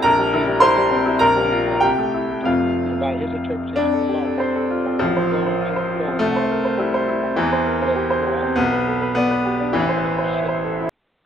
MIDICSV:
0, 0, Header, 1, 2, 480
1, 0, Start_track
1, 0, Key_signature, -1, "major"
1, 0, Tempo, 595238
1, 37, Time_signature, 2, 2, 24, 8
1, 1477, Tempo, 649351
1, 2917, Tempo, 614754
1, 3877, Tempo, 591133
1, 8197, Tempo, 623701
1, 8632, End_track
2, 0, Start_track
2, 0, Title_t, "Grand piano"
2, 0, Program_c, 0, 0
2, 0, Control_c, 0, 64, 127
2, 19, Note_on_c, 0, 82, 120
2, 28, Note_on_c, 0, 70, 83
2, 32, Note_on_c, 0, 34, 90
2, 52, Control_c, 0, 64, 0
2, 148, Note_on_c, 0, 55, 65
2, 165, Control_c, 0, 64, 127
2, 272, Note_on_c, 0, 64, 70
2, 339, Note_off_c, 0, 55, 0
2, 383, Note_on_c, 0, 55, 68
2, 459, Note_off_c, 0, 64, 0
2, 469, Note_off_c, 0, 70, 0
2, 486, Note_on_c, 0, 84, 122
2, 497, Note_off_c, 0, 82, 0
2, 497, Note_on_c, 0, 72, 92
2, 501, Note_on_c, 0, 64, 68
2, 572, Note_off_c, 0, 55, 0
2, 619, Note_on_c, 0, 55, 76
2, 690, Note_off_c, 0, 64, 0
2, 731, Note_on_c, 0, 60, 62
2, 809, Note_off_c, 0, 55, 0
2, 853, Note_on_c, 0, 64, 67
2, 926, Note_off_c, 0, 60, 0
2, 941, Note_off_c, 0, 72, 0
2, 947, Note_off_c, 0, 34, 0
2, 961, Note_on_c, 0, 82, 117
2, 968, Note_off_c, 0, 84, 0
2, 971, Note_on_c, 0, 70, 93
2, 976, Note_off_c, 0, 64, 0
2, 978, Note_on_c, 0, 34, 87
2, 995, Control_c, 0, 64, 0
2, 1099, Note_on_c, 0, 55, 62
2, 1101, Control_c, 0, 64, 127
2, 1225, Note_on_c, 0, 65, 67
2, 1300, Note_off_c, 0, 55, 0
2, 1346, Note_on_c, 0, 55, 58
2, 1427, Note_off_c, 0, 65, 0
2, 1442, Note_off_c, 0, 70, 0
2, 1456, Note_on_c, 0, 79, 94
2, 1462, Note_off_c, 0, 34, 0
2, 1466, Note_on_c, 0, 67, 71
2, 1469, Note_off_c, 0, 82, 0
2, 1474, Note_on_c, 0, 36, 67
2, 1475, Note_off_c, 0, 55, 0
2, 1494, Control_c, 0, 64, 0
2, 1589, Note_on_c, 0, 57, 58
2, 1638, Control_c, 0, 64, 127
2, 1706, Note_on_c, 0, 64, 52
2, 1785, Note_off_c, 0, 57, 0
2, 1830, Note_on_c, 0, 57, 47
2, 1906, Note_off_c, 0, 64, 0
2, 1911, Note_on_c, 0, 41, 61
2, 1919, Note_off_c, 0, 57, 0
2, 1924, Note_on_c, 0, 53, 45
2, 1925, Note_off_c, 0, 67, 0
2, 1930, Note_on_c, 0, 57, 46
2, 1936, Note_on_c, 0, 77, 77
2, 1941, Note_on_c, 0, 29, 54
2, 1942, Note_on_c, 0, 60, 45
2, 1943, Note_off_c, 0, 36, 0
2, 1943, Note_on_c, 0, 65, 59
2, 1950, Note_off_c, 0, 79, 0
2, 1973, Control_c, 0, 64, 0
2, 2092, Control_c, 0, 64, 127
2, 2645, Note_off_c, 0, 65, 0
2, 2671, Note_off_c, 0, 77, 0
2, 2864, Note_off_c, 0, 41, 0
2, 2870, Note_off_c, 0, 53, 0
2, 2873, Note_off_c, 0, 57, 0
2, 2879, Note_off_c, 0, 29, 0
2, 2880, Note_off_c, 0, 60, 0
2, 2901, Note_on_c, 0, 62, 105
2, 2917, Note_on_c, 0, 41, 72
2, 2932, Control_c, 0, 64, 0
2, 3040, Note_on_c, 0, 69, 51
2, 3045, Control_c, 0, 64, 127
2, 3159, Note_on_c, 0, 67, 45
2, 3230, Note_off_c, 0, 69, 0
2, 3278, Note_off_c, 0, 67, 0
2, 3285, Note_on_c, 0, 69, 51
2, 3384, Note_on_c, 0, 60, 71
2, 3388, Note_off_c, 0, 62, 0
2, 3401, Note_on_c, 0, 72, 55
2, 3474, Note_off_c, 0, 69, 0
2, 3524, Note_on_c, 0, 69, 57
2, 3593, Note_off_c, 0, 72, 0
2, 3639, Note_on_c, 0, 65, 52
2, 3714, Note_off_c, 0, 69, 0
2, 3750, Note_off_c, 0, 60, 0
2, 3762, Note_on_c, 0, 60, 50
2, 3831, Note_off_c, 0, 65, 0
2, 3849, Note_off_c, 0, 41, 0
2, 3864, Note_on_c, 0, 53, 93
2, 3878, Note_on_c, 0, 33, 75
2, 3880, Note_off_c, 0, 60, 0
2, 3894, Control_c, 0, 64, 0
2, 4004, Note_on_c, 0, 72, 55
2, 4009, Control_c, 0, 64, 127
2, 4123, Note_on_c, 0, 70, 44
2, 4198, Note_off_c, 0, 72, 0
2, 4245, Note_off_c, 0, 70, 0
2, 4247, Note_on_c, 0, 72, 48
2, 4364, Note_on_c, 0, 65, 54
2, 4440, Note_off_c, 0, 72, 0
2, 4490, Note_on_c, 0, 72, 58
2, 4559, Note_off_c, 0, 65, 0
2, 4617, Note_on_c, 0, 65, 47
2, 4682, Note_off_c, 0, 72, 0
2, 4736, Note_on_c, 0, 60, 51
2, 4806, Note_off_c, 0, 65, 0
2, 4821, Note_off_c, 0, 33, 0
2, 4836, Note_on_c, 0, 57, 105
2, 4843, Note_off_c, 0, 53, 0
2, 4852, Note_on_c, 0, 36, 72
2, 4854, Note_off_c, 0, 60, 0
2, 4864, Control_c, 0, 64, 0
2, 4976, Note_on_c, 0, 72, 61
2, 5010, Control_c, 0, 64, 127
2, 5096, Note_on_c, 0, 70, 47
2, 5166, Note_off_c, 0, 72, 0
2, 5209, Note_on_c, 0, 72, 54
2, 5214, Note_off_c, 0, 70, 0
2, 5311, Note_on_c, 0, 55, 74
2, 5323, Note_off_c, 0, 57, 0
2, 5325, Note_on_c, 0, 64, 57
2, 5400, Note_off_c, 0, 72, 0
2, 5445, Note_on_c, 0, 72, 65
2, 5517, Note_off_c, 0, 64, 0
2, 5562, Note_on_c, 0, 64, 54
2, 5636, Note_off_c, 0, 72, 0
2, 5682, Note_on_c, 0, 60, 55
2, 5753, Note_off_c, 0, 64, 0
2, 5775, Note_off_c, 0, 36, 0
2, 5789, Note_on_c, 0, 52, 95
2, 5794, Note_off_c, 0, 55, 0
2, 5802, Note_off_c, 0, 60, 0
2, 5804, Note_on_c, 0, 40, 80
2, 5816, Control_c, 0, 64, 0
2, 5920, Note_on_c, 0, 72, 57
2, 5970, Control_c, 0, 64, 127
2, 6033, Note_on_c, 0, 70, 47
2, 6109, Note_off_c, 0, 72, 0
2, 6154, Note_off_c, 0, 70, 0
2, 6158, Note_on_c, 0, 72, 55
2, 6271, Note_on_c, 0, 67, 64
2, 6349, Note_off_c, 0, 72, 0
2, 6390, Note_on_c, 0, 72, 63
2, 6471, Note_off_c, 0, 67, 0
2, 6524, Note_on_c, 0, 67, 54
2, 6597, Note_off_c, 0, 72, 0
2, 6651, Note_on_c, 0, 60, 56
2, 6727, Note_off_c, 0, 67, 0
2, 6748, Note_off_c, 0, 40, 0
2, 6757, Note_on_c, 0, 59, 103
2, 6770, Note_off_c, 0, 52, 0
2, 6771, Note_on_c, 0, 35, 75
2, 6777, Note_off_c, 0, 60, 0
2, 6792, Control_c, 0, 64, 0
2, 6895, Note_on_c, 0, 71, 64
2, 6938, Control_c, 0, 64, 127
2, 7021, Note_on_c, 0, 69, 50
2, 7087, Note_off_c, 0, 71, 0
2, 7132, Note_on_c, 0, 71, 63
2, 7137, Note_off_c, 0, 69, 0
2, 7226, Note_off_c, 0, 59, 0
2, 7238, Note_on_c, 0, 59, 101
2, 7255, Note_on_c, 0, 74, 66
2, 7321, Note_off_c, 0, 71, 0
2, 7370, Note_on_c, 0, 71, 60
2, 7441, Note_off_c, 0, 74, 0
2, 7485, Note_on_c, 0, 67, 52
2, 7558, Note_off_c, 0, 71, 0
2, 7604, Note_on_c, 0, 62, 56
2, 7674, Note_off_c, 0, 67, 0
2, 7691, Note_off_c, 0, 35, 0
2, 7711, Note_on_c, 0, 52, 94
2, 7714, Note_off_c, 0, 59, 0
2, 7722, Note_off_c, 0, 62, 0
2, 7724, Note_on_c, 0, 33, 73
2, 7734, Control_c, 0, 64, 0
2, 7839, Note_on_c, 0, 72, 57
2, 7846, Control_c, 0, 64, 127
2, 7965, Note_on_c, 0, 71, 46
2, 8028, Note_off_c, 0, 72, 0
2, 8079, Note_on_c, 0, 72, 56
2, 8080, Note_off_c, 0, 71, 0
2, 8197, Note_on_c, 0, 76, 59
2, 8268, Note_off_c, 0, 72, 0
2, 8317, Note_on_c, 0, 72, 60
2, 8386, Note_off_c, 0, 76, 0
2, 8439, Note_on_c, 0, 69, 53
2, 8509, Note_off_c, 0, 72, 0
2, 8567, Note_on_c, 0, 64, 52
2, 8631, Note_off_c, 0, 69, 0
2, 8632, Note_off_c, 0, 33, 0
2, 8632, Note_off_c, 0, 52, 0
2, 8632, Note_off_c, 0, 64, 0
2, 8632, End_track
0, 0, End_of_file